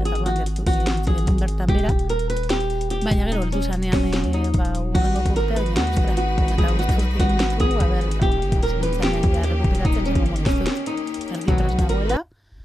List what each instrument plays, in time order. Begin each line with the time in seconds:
Already playing: 808-style bass G#1
0.05 nylon-string guitar G#4, closed hi-hat
0.15 closed hi-hat
0.26 nylon-string guitar F#4, closed hi-hat
0.36 closed hi-hat
0.46 closed hi-hat
0.56 closed hi-hat
0.66 808-style bass G#1, nylon-string guitar F#4, kick, closed hi-hat, open hi-hat
0.73 closed hi-hat
0.80 closed hi-hat
0.86 snare, closed hi-hat
0.97 closed hi-hat
1.07 808-style bass G#1, nylon-string guitar G#4, kick, closed hi-hat
1.18 closed hi-hat
1.27 808-style bass G#1, kick, closed hi-hat
1.38 closed hi-hat
1.48 closed hi-hat
1.69 808-style bass D#1, nylon-string guitar G4, kick, closed hi-hat
1.79 closed hi-hat
1.89 808-style bass D#1, kick, closed hi-hat
1.99 closed hi-hat
2.09 nylon-string guitar A#4, closed hi-hat
2.19 closed hi-hat
2.30 nylon-string guitar B4, closed hi-hat
2.37 closed hi-hat
2.43 closed hi-hat
2.50 nylon-string guitar G4, snare, closed hi-hat
2.60 closed hi-hat
2.70 closed hi-hat
2.81 closed hi-hat
2.90 nylon-string guitar G4, closed hi-hat
3.01 closed hi-hat
3.11 808-style bass D#1, kick, closed hi-hat
3.32 nylon-string guitar D#4, closed hi-hat
3.42 closed hi-hat
3.52 nylon-string guitar C#4, closed hi-hat
3.62 808-style bass E1, closed hi-hat
3.73 closed hi-hat
3.83 closed hi-hat
3.93 808-style bass D#1, nylon-string guitar C#4, kick, snare, open hi-hat
4.13 snare, closed hi-hat
4.24 808-style bass D#2, closed hi-hat
4.33 nylon-string guitar D#4, closed hi-hat
4.44 closed hi-hat
4.54 808-style bass D#1, kick, closed hi-hat
4.65 closed hi-hat
4.75 closed hi-hat
4.95 808-style bass G#1, string section G#3 D#4 F#4 B4, nylon-string guitar F#4, kick, closed hi-hat, crash
5.05 closed hi-hat
5.15 808-style bass B1, closed hi-hat
5.26 808-style bass G#1, kick, closed hi-hat
5.36 nylon-string guitar A#4, closed hi-hat
5.56 nylon-string guitar B4, closed hi-hat
5.66 closed hi-hat
5.76 808-style bass D#2, nylon-string guitar F#4, snare, closed hi-hat
5.87 closed hi-hat
5.96 808-style bass G#1, kick, closed hi-hat
6.08 closed hi-hat
6.17 nylon-string guitar F#4, closed hi-hat
6.38 808-style bass G#1, kick, closed hi-hat
6.48 closed hi-hat
6.58 808-style bass G#1, nylon-string guitar G#4, kick, closed hi-hat
6.68 closed hi-hat
6.79 nylon-string guitar F#4, closed hi-hat
6.89 808-style bass B1, kick, closed hi-hat
6.99 closed hi-hat
7.20 808-style bass G#1, nylon-string guitar F#4, kick, closed hi-hat
7.29 closed hi-hat
7.39 snare, closed hi-hat
7.50 closed hi-hat
7.60 808-style bass G#1, nylon-string guitar G#4, kick, closed hi-hat
7.71 closed hi-hat
7.80 808-style bass G#1, kick, closed hi-hat
8.01 closed hi-hat
8.11 closed hi-hat
8.22 808-style bass D#1, string section D#3 A#3 C#4 G4, nylon-string guitar G4, kick, closed hi-hat
8.32 closed hi-hat
8.42 808-style bass G1, closed hi-hat
8.52 808-style bass D#1, kick, closed hi-hat
8.63 nylon-string guitar A#4, closed hi-hat
8.83 nylon-string guitar B4, closed hi-hat
8.93 closed hi-hat
9.03 nylon-string guitar G4, snare, closed hi-hat
9.13 closed hi-hat
9.23 808-style bass D#2, kick, closed hi-hat
9.34 closed hi-hat
9.43 nylon-string guitar G4, closed hi-hat
9.64 808-style bass D#1, kick, closed hi-hat
9.75 closed hi-hat
9.85 808-style bass D#1, nylon-string guitar D#4, kick, closed hi-hat
9.95 closed hi-hat
10.05 nylon-string guitar C#4, closed hi-hat
10.15 808-style bass G1, kick, closed hi-hat
10.26 closed hi-hat
10.36 closed hi-hat
10.46 808-style bass D#1, nylon-string guitar C#4, kick, snare, open hi-hat
10.56 closed hi-hat
10.66 snare, closed hi-hat
10.77 closed hi-hat
10.86 nylon-string guitar D#4, closed hi-hat
10.97 closed hi-hat
11.07 closed hi-hat
11.14 closed hi-hat
11.21 closed hi-hat
11.28 closed hi-hat
11.35 closed hi-hat
11.41 closed hi-hat
11.48 808-style bass G#1, analog polysynth D#2 B2 F#3, string section G#3 D#4 F#4 B4, nylon-string guitar F#4, kick, closed hi-hat
11.58 closed hi-hat
11.69 808-style bass B1, closed hi-hat
11.79 808-style bass G#1, kick, closed hi-hat
11.89 nylon-string guitar A#4, closed hi-hat
12.09 nylon-string guitar B4, closed hi-hat